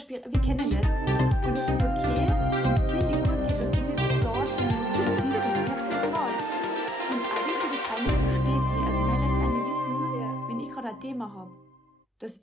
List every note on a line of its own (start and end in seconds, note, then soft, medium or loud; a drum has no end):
0.35 1.17 C3 medium
0.35 4.18 C3 medium
0.35 1.17 C4 medium
0.35 0.46 C4 medium
0.35 4.18 C4 medium
0.35 1.17 D#4 medium
0.35 4.18 D#4 medium
0.35 4.18 G4 medium
0.35 6.11 C5 medium
0.35 1.17 D5 medium
0.35 8.10 G5 medium
0.35 kick loud
0.35 closed hi-hat medium
0.35 riser medium
0.47 0.55 C2 medium
0.59 0.70 D4 medium
0.59 open hi-hat loud
0.71 0.79 C2 medium
0.71 closed hi-hat medium
0.83 0.94 D#4 medium
0.83 1.33 A5 loud
0.83 kick loud
0.83 closed hi-hat medium
1.07 1.16 C2 medium
1.07 1.15 G4 medium
1.07 open hi-hat medium
1.19 1.28 C2 medium
1.19 2.25 C3 medium
1.19 2.25 C4 medium
1.19 2.25 D#4 medium
1.19 1.27 C5 medium
1.19 2.25 D5 medium
1.19 closed hi-hat medium
1.31 1.79 G5 loud
1.31 kick loud
1.31 closed hi-hat soft
1.44 1.52 C2 medium
1.44 1.54 G4 medium
1.56 open hi-hat loud
1.68 1.76 C2 medium
1.68 1.75 D#4 medium
1.68 closed hi-hat medium
1.80 1.91 C4 medium
1.80 2.25 F5 loud
1.80 kick loud
1.80 closed hi-hat medium
2.04 2.13 C2 medium
2.04 2.15 D4 medium
2.04 open hi-hat medium
2.16 2.25 C2 medium
2.16 closed hi-hat medium
2.28 3.10 C3 medium
2.28 3.10 C4 medium
2.28 3.10 D#4 medium
2.28 2.39 D#4 medium
2.28 3.10 D#5 medium
2.28 2.78 F5 loud
2.28 kick loud
2.28 closed hi-hat medium
2.40 2.49 C2 medium
2.52 2.60 G4 loud
2.52 open hi-hat loud
2.65 2.73 C2 medium
2.65 2.72 C5 medium
2.65 closed hi-hat medium
2.77 3.27 D#5 medium
2.77 kick loud
2.77 closed hi-hat soft
2.89 3.00 G4 medium
3.01 3.09 C2 medium
3.01 kick medium
3.01 open hi-hat medium
3.13 3.21 C2 medium
3.13 4.19 C3 medium
3.13 4.19 C4 medium
3.13 3.20 D#4 medium
3.13 4.19 D#4 medium
3.13 4.19 D5 medium
3.13 closed hi-hat medium
3.25 3.36 C4 medium
3.25 3.98 D5 medium
3.25 kick loud
3.25 closed hi-hat soft
3.37 3.46 C2 medium
3.49 3.60 D4 medium
3.49 kick medium
3.49 open hi-hat loud
3.61 3.70 C2 medium
3.61 closed hi-hat medium
3.73 3.84 D#4 medium
3.73 kick loud
3.73 closed hi-hat medium
3.97 4.06 C2 medium
3.97 4.05 G4 loud
3.97 open hi-hat medium
4.10 4.18 C2 medium
4.10 4.17 C5 medium
4.10 closed hi-hat medium
4.22 5.04 G2 medium
4.22 5.04 G3 medium
4.22 6.13 G3 medium
4.22 5.04 F4 medium
4.22 8.05 F4 medium
4.22 5.04 A#4 medium
4.22 6.13 A#4 medium
4.22 6.13 A5 medium
4.22 kick loud
4.22 closed hi-hat soft
4.34 4.42 G1 medium
4.34 4.45 G4 medium
4.46 open hi-hat loud
4.58 4.67 G1 medium
4.58 4.65 F4 medium
4.58 closed hi-hat medium
4.70 4.81 A#3 medium
4.70 5.20 A5 medium
4.70 kick loud
4.70 closed hi-hat medium
4.94 5.03 G1 medium
4.94 5.05 D4 medium
4.94 open hi-hat medium
5.07 5.15 G1 medium
5.07 5.17 G2 medium
5.07 5.17 G3 medium
5.07 5.17 F4 medium
5.07 5.17 A#4 medium
5.07 closed hi-hat medium
5.18 6.00 G2 medium
5.18 6.00 G3 medium
5.18 6.00 F4 medium
5.18 6.00 A#4 loud
5.18 5.69 G5 loud
5.18 kick loud
5.18 closed hi-hat medium
5.31 5.39 G1 medium
5.31 5.42 G4 medium
5.43 open hi-hat loud
5.55 5.63 G1 medium
5.55 5.62 F4 medium
5.55 closed hi-hat medium
5.67 5.78 A#3 medium
5.67 5.91 F5 medium
5.67 kick loud
5.67 closed hi-hat medium
5.91 6.00 G1 medium
5.91 6.02 D4 medium
5.91 6.02 F5 medium
5.91 open hi-hat loud
6.03 6.12 G1 medium
6.03 6.13 G2 medium
6.03 6.13 G3 medium
6.03 6.13 F4 medium
6.03 6.13 A#4 medium
6.03 closed hi-hat medium
6.15 6.62 G2 medium
6.15 6.62 G3 medium
6.15 8.07 A#3 medium
6.15 8.07 C4 medium
6.15 6.62 F4 medium
6.15 6.62 A#4 medium
6.15 6.41 A#5 loud
6.15 kick loud
6.15 closed hi-hat soft
6.27 6.36 F1 medium
6.27 6.38 G4 medium
6.39 6.63 A5 loud
6.39 kick loud
6.39 open hi-hat loud
6.52 6.60 F1 medium
6.52 6.59 F4 medium
6.52 closed hi-hat medium
6.64 7.10 G2 medium
6.64 7.10 G3 medium
6.64 7.10 F4 medium
6.64 7.10 A#4 medium
6.64 6.89 A5 loud
6.64 kick loud
6.64 closed hi-hat soft
6.76 6.87 G4 medium
6.88 6.96 F1 medium
6.88 7.13 A#5 loud
6.88 kick loud
6.88 open hi-hat loud
7.00 7.08 F1 medium
7.00 7.07 F4 medium
7.00 closed hi-hat medium
7.12 7.34 G2 medium
7.12 7.34 G3 medium
7.12 7.34 F4 medium
7.12 7.34 A#4 loud
7.12 7.85 C6 loud
7.12 kick loud
7.12 closed hi-hat medium
7.24 7.33 F1 medium
7.24 7.34 G4 medium
7.24 kick loud
7.36 7.59 G2 medium
7.36 7.59 G3 medium
7.36 7.59 F4 medium
7.36 7.59 A#4 loud
7.36 kick loud
7.36 open hi-hat loud
7.48 7.57 F1 medium
7.48 7.58 G4 medium
7.48 kick medium
7.48 closed hi-hat medium
7.60 7.83 G2 medium
7.60 7.83 G3 medium
7.60 7.83 F4 medium
7.60 7.83 A#4 loud
7.60 kick loud
7.60 closed hi-hat medium
7.73 7.83 G4 medium
7.73 kick medium
7.85 7.93 F1 medium
7.85 8.07 G2 medium
7.85 8.07 G3 medium
7.85 8.07 F4 medium
7.85 8.07 A#4 loud
7.85 kick loud
7.85 open hi-hat loud
7.97 8.05 F1 medium
7.97 8.07 G4 medium
7.97 kick medium
7.97 closed hi-hat medium
8.09 9.50 C2 loud
8.09 11.49 C3 medium
8.09 8.31 C4 medium
8.09 11.49 C4 medium
8.09 11.49 D#4 medium
8.09 11.49 G4 medium
8.09 11.49 D5 medium
8.09 11.49 C6 loud
8.09 kick loud